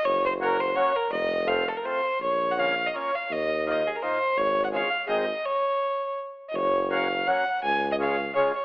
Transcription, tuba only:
\new Staff \with { instrumentName = "Tuba" } { \clef bass \time 3/4 \key des \major \tempo 4 = 167 ges,,2. | f,,2. | bes,,2. | ees,2. |
aes,,2 aes,,4 | r2. | \key fis \major fis,,2. | cis,2. | }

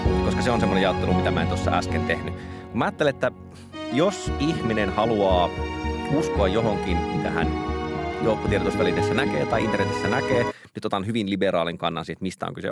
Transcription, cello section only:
\new Staff \with { instrumentName = "Cello section" } { \time 4/4 \key ees \minor \tempo 4 = 114 ges,1 | r2. \tuplet 3/2 { ees'8 f'8 ges'8~ } | ges'2 bes'2 | aes'2 ges'4 \tuplet 3/2 { f'8 ges'8 aes'8~ } |
aes'2 ces''2 | }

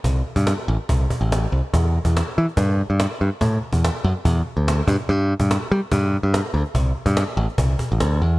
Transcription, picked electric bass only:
\new Staff \with { instrumentName = "Picked electric bass" } { \clef bass \time 4/4 \key c \lydian \tempo 4 = 143 c,8 r16 g,8 r16 a,,16 r16 c,8 r16 a,,8. c,16 r16 | e,8. e,8 r16 e16 r16 g,8. g,8 r16 g,16 r16 | a,8 r16 e,8 r16 fis,16 r16 e,8 r16 d,8. g,16 r16 | g,8. g,8 r16 g16 r16 g,8. g,8 r16 d,16 r16 |
c,8 r16 g,8 r16 a,,16 r16 c,8 r16 a,,16 d,8 e,8 | }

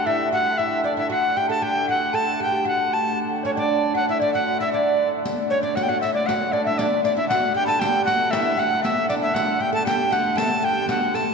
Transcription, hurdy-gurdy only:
\new Staff \with { instrumentName = "Hurdy-gurdy" } { \clef bass \time 2/4 \key d \major \tempo 4 = 116 <d a>2 | <d a>2~ | <d a>2~ | <d a>2~ |
<d a>2 | <d a>2~ | <d a>2~ | <d a>2~ |
<d a>2 | <d a>2~ | <d a>2 | }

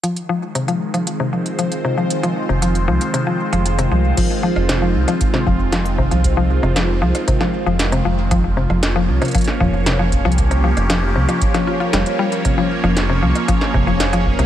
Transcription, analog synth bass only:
\new Staff \with { instrumentName = "Analog synth bass" } { \clef bass \time 4/4 \key f \minor \tempo 4 = 116 r1 | r8. f,,8. c,16 r4 f,,8. c,8 | r8. f,,8. c,16 r8. f,,4~ f,,16 c,16~ | c,8. f,,8. c,16 r4 f,,8. f,,8~ |
f,,8. f,,8. c,16 r8. f,,4~ f,,16 c,16~ | c,8. f,,8. c,16 r4 r16 f,,16 r8. | r8. f,,8. c,16 r8. f,,4~ f,,16 c,16 | }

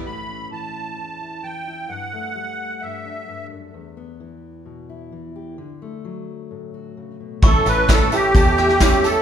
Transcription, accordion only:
\new Staff \with { instrumentName = "Accordion" } { \time 4/4 \key g \lydian \tempo 4 = 130 b''4 a''2 g''4 | fis''2 e''4. r8 | r1 | r1 |
a'8 b'8 a'8 g'2 a'8 | }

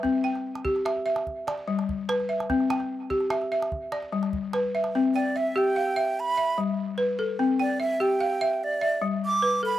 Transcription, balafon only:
\new Staff \with { instrumentName = "Balafon" } { \time 12/8 \key c \major \tempo 4. = 98 << { e''8 g''4. e''4. d''4. r8 e''8~ | e''8 g''4. e''4. d''4. r8 e''8~ | e''8 g''8 e''4 f''4. e''4. r8 a'8~ | a'8 g''8 e''4 f''4. e''4. r8 a'8 | } \\ { c'4 r8 g'4 e''8 r4 g4 b'4 | c'4 r8 g'4 e''8 r4 g4 b'4 | c'4 r8 g'4 e''8 r4 g4 b'4 | c'4 r8 g'4 e''8 r4 g4 b'4 | } >> }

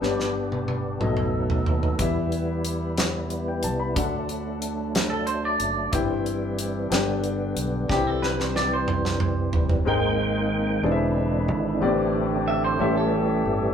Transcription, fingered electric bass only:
\new Staff \with { instrumentName = "Fingered electric bass" } { \clef bass \time 6/8 \key c \major \tempo 4. = 61 g,,4. b,,4 dis,8 | e,2~ e,8 c,8 | d,2~ d,8 fis,,8 | g,,4. g,,4 b,,8 |
c,2~ c,8 f,,8 | aes,,4. e,,4 gis,,8 | a,,4. a,,4 g,,8 | }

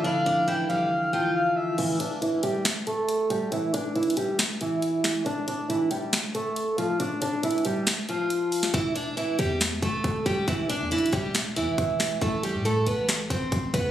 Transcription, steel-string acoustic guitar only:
\new Staff \with { instrumentName = "Steel-string acoustic guitar" } { \time 4/4 \key e \phrygian \tempo 4 = 138 <d' d''>8 <d' d''>8 <e e'>8 <g g'>8 r8 <f f'>4. | <e e'>8 <d' d''>8 <e e'>8 <g g'>8 r8 <a a'>4 <g g'>8 | <e e'>8 <d' d''>8 <e e'>8 <g g'>8 r8 <e e'>4. | <d' d''>8 <d' d''>8 <e e'>8 <g g'>8 r8 <a a'>4 <f f'>8 |
<d' d''>8 <d' d''>8 <e e'>8 <g g'>8 r8 <f f'>4. | <e e'>8 <d' d''>8 <e e'>8 <g g'>8 r8 <a a'>4 <g g'>8 | <e e'>8 <d' d''>8 <e e'>8 <g g'>8 r8 <e e'>4. | <a a'>8 <g g'>8 <a a'>8 <b b'>8 r8 <c' c''>4 <b b'>8 | }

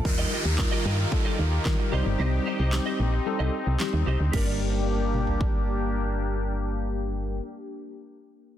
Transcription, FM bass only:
\new Staff \with { instrumentName = "FM bass" } { \clef bass \time 4/4 \key g \minor \tempo 4 = 112 ees,8 r16 ees,8 r16 g,8 r8 ees,8 ees16 r16 c,16 g,,16 | c,8 r16 c,8 r16 bes,,8 r16 c,16 r16 c,16 r16 ees,16 c,16 d,16 | g,,1~ | g,,1 | }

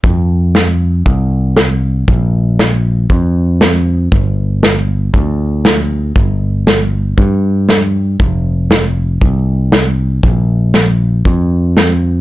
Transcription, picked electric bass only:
\new Staff \with { instrumentName = "Picked electric bass" } { \clef bass \time 4/4 \key bes \lydian \tempo 4 = 118 f,2 c,2 | bes,,2 f,2 | g,,2 d,2 | g,,2 g,2 |
f,,2 c,2 | bes,,2 f,2 | }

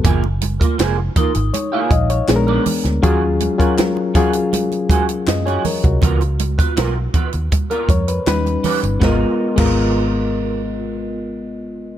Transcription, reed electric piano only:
\new Staff \with { instrumentName = "Reed electric piano" } { \time 4/4 \key gis \dorian \tempo 4 = 80 << { r2 cis''16 eis''16 dis''16 cis''8 r8. | r2. dis''16 cis''16 ais'16 fis'16~ | fis'16 r2 ais'16 cis''16 b'8 r8. | r1 | } \\ { r2. <gis b d' gis' ais'>8. r16 | <fis cis' eis' gis'>8 r16 <fis cis' eis' ais'>8 r16 <fis cis' eis' gis'>4. r4 | r2. <g cis' dis' b'>8. r16 | <gis b eis' ais'>16 r8 <gis b eis' ais'>2.~ <gis b eis' ais'>16 | } >> }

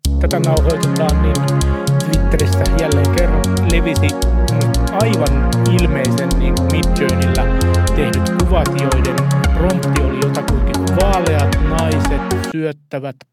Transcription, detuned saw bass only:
\new Staff \with { instrumentName = "Detuned saw bass" } { \clef bass \time 4/4 \key des \major \tempo 4 = 115 des,8 des8 des,16 r16 des8 des,8 des16 des16 des,16 r16 des16 r16 | ges,,8 ges,8 ges,,16 r16 ges,8 ges,,8 ges,16 ges,16 ges,,16 r16 ges,16 r16 | bes,,8 bes,8 bes,,16 r16 bes,8 bes,,8 bes,16 bes,16 bes,,16 r16 bes,16 r16 | f,,8 f,8 f,,16 r16 f,8 f,,8 f,16 f,16 f,,16 r16 f,16 r16 |
des,8 des8 des,16 r16 des8 des,8 des16 des16 des,16 r16 des16 r16 | ges,,8 ges,8 ges,,16 r16 ges,8 ges,,8 ges,16 ges,16 ges,,16 r16 ges,16 r16 | }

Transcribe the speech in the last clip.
tätä nauhoitetaan, niin Twitterissä jälleen kerran levisi semmoiset aivan ilmeisen niin kuin Midjourneyllä tehdyt kuvat, joiden prompti oli jotakuinkin vaaleat naiset syöttävät